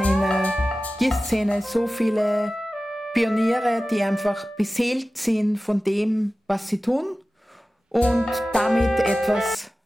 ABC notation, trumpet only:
X:1
M:6/8
L:1/8
Q:3/8=75
K:Cmix
V:1 name="Trumpet"
d4 z2 | c2 e2 d2 | e2 d3 z | z6 |
z6 | E E G3 A |]